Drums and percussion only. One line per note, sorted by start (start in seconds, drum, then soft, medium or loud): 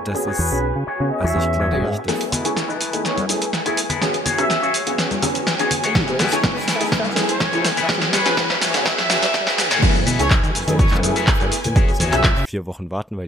2.08 snare soft
2.08 shaker soft
2.21 closed hi-hat medium
2.21 shaker soft
2.32 open hi-hat loud
2.32 low conga medium
2.32 shaker medium
2.45 closed hi-hat medium
2.45 shaker medium
2.45 shaker soft
2.56 snare soft
2.56 shaker medium
2.56 shaker soft
2.70 shaker soft
2.81 open hi-hat loud
2.81 shaker medium
2.93 closed hi-hat medium
2.93 shaker medium
2.93 shaker soft
3.04 snare soft
3.04 shaker medium
3.04 shaker soft
3.18 closed hi-hat soft
3.18 high conga medium
3.18 shaker soft
3.29 open hi-hat loud
3.29 shaker medium
3.42 closed hi-hat medium
3.42 shaker medium
3.42 shaker soft
3.53 snare medium
3.53 shaker soft
3.66 closed hi-hat medium
3.66 shaker soft
3.77 open hi-hat loud
3.77 shaker medium
3.90 closed hi-hat medium
3.90 low conga medium
3.90 shaker soft
3.90 shaker medium
4.02 snare medium
4.02 shaker soft
4.14 closed hi-hat medium
4.14 shaker soft
4.26 open hi-hat loud
4.26 low conga medium
4.26 shaker medium
4.38 cross-stick medium
4.38 closed hi-hat medium
4.38 shaker medium
4.38 shaker soft
4.50 snare medium
4.50 shaker soft
4.63 shaker soft
4.74 open hi-hat loud
4.74 shaker medium
4.87 closed hi-hat medium
4.87 shaker medium
4.87 shaker soft
4.98 snare medium
4.98 shaker soft
5.11 closed hi-hat soft
5.11 high conga loud
5.11 shaker soft
5.22 cross-stick medium
5.22 open hi-hat loud
5.22 low conga loud
5.22 shaker medium
5.35 closed hi-hat medium
5.35 shaker medium
5.35 shaker soft
5.47 snare medium
5.47 shaker medium
5.47 shaker soft
5.59 closed hi-hat medium
5.59 shaker soft
5.71 open hi-hat loud
5.71 low conga medium
5.71 shaker medium
5.83 closed hi-hat medium
5.83 shaker medium
5.83 shaker soft
5.95 kick loud
5.95 snare medium
5.95 shaker soft
6.08 closed hi-hat medium
6.08 shaker soft
6.19 snare medium
6.19 open hi-hat loud
6.19 low conga medium
6.19 shaker medium
6.32 closed hi-hat medium
6.32 shaker medium
6.32 shaker soft
6.43 kick loud
6.43 snare medium
6.43 shaker soft
6.56 shaker soft
6.68 snare medium
6.68 open hi-hat loud
6.68 shaker medium
6.79 closed hi-hat medium
6.79 shaker medium
6.81 shaker soft
6.92 kick loud
6.92 snare medium
6.92 shaker soft
7.04 closed hi-hat soft
7.04 high conga loud
7.04 shaker soft
7.16 snare medium
7.16 open hi-hat loud
7.16 shaker medium
7.29 closed hi-hat medium
7.29 shaker medium
7.29 shaker soft
7.40 kick loud
7.40 snare medium
7.40 shaker soft
7.53 closed hi-hat medium
7.53 shaker soft
7.65 snare medium
7.65 open hi-hat loud
7.65 shaker medium
7.77 closed hi-hat medium
7.77 low conga medium
7.77 shaker medium
7.77 shaker soft
7.89 kick loud
7.89 snare medium
7.89 shaker medium
7.89 shaker soft
8.02 snare medium
8.02 closed hi-hat medium
8.02 shaker soft
8.12 snare medium
8.12 open hi-hat loud
8.12 low conga medium
8.12 shaker medium
8.25 snare medium
8.25 closed hi-hat medium
8.25 shaker medium
8.25 shaker soft
8.37 kick loud
8.37 snare loud
8.37 shaker medium
8.37 shaker soft
8.50 snare medium
8.50 shaker soft
8.61 snare loud
8.61 open hi-hat loud
8.61 shaker medium
8.74 snare medium
8.74 closed hi-hat medium
8.74 shaker medium
8.74 shaker soft
8.85 kick loud
8.85 snare loud
8.85 shaker medium
8.85 shaker soft
8.98 snare medium
8.98 closed hi-hat soft
8.98 high conga loud
8.98 shaker soft
9.10 snare loud
9.10 open hi-hat loud
9.10 low conga loud
9.10 shaker medium
9.23 snare loud
9.23 closed hi-hat medium
9.23 shaker medium
9.23 shaker soft
9.34 kick loud
9.34 snare loud
9.34 shaker medium
9.34 shaker soft
9.47 snare loud
9.47 closed hi-hat medium
9.47 shaker soft
9.58 snare loud
9.58 open hi-hat loud
9.58 low conga medium
9.58 shaker medium
9.70 snare loud
9.70 closed hi-hat medium
9.70 shaker medium
9.70 shaker soft
9.82 kick loud
9.82 closed hi-hat medium
9.82 crash loud
9.82 shaker medium
9.82 shaker soft
9.94 closed hi-hat soft
9.94 shaker soft
9.96 shaker soft
10.06 open hi-hat loud
10.06 low conga medium
10.06 shaker medium
10.19 closed hi-hat medium
10.19 shaker medium
10.19 shaker soft
10.30 kick loud
10.30 clap loud
10.30 closed hi-hat medium
10.30 shaker medium
10.30 shaker soft
10.44 closed hi-hat soft
10.44 shaker soft
10.55 open hi-hat loud
10.55 shaker medium
10.68 closed hi-hat medium
10.68 shaker medium
10.68 shaker soft
10.79 kick loud
10.79 closed hi-hat medium
10.79 shaker medium
10.79 shaker soft
10.91 clap soft
10.91 closed hi-hat soft
10.91 high conga medium
10.91 shaker soft
11.03 open hi-hat loud
11.03 shaker medium
11.16 closed hi-hat medium
11.16 shaker soft
11.16 shaker medium
11.27 kick loud
11.27 clap loud
11.27 closed hi-hat medium
11.27 shaker medium
11.27 shaker soft
11.40 closed hi-hat soft
11.40 shaker soft
11.52 open hi-hat loud
11.52 shaker medium
11.64 closed hi-hat medium
11.64 low conga medium
11.64 shaker medium
11.64 shaker soft
11.76 kick loud
11.76 closed hi-hat medium
11.76 shaker medium
11.76 shaker soft
11.89 closed hi-hat soft
11.89 shaker soft
12.00 open hi-hat loud
12.00 low conga medium
12.00 shaker medium
12.12 cross-stick medium
12.12 clap soft
12.12 closed hi-hat medium
12.12 shaker medium
12.12 shaker soft
12.24 kick loud
12.24 clap loud
12.24 closed hi-hat medium
12.24 shaker medium
12.24 shaker soft
12.37 closed hi-hat soft
12.37 shaker soft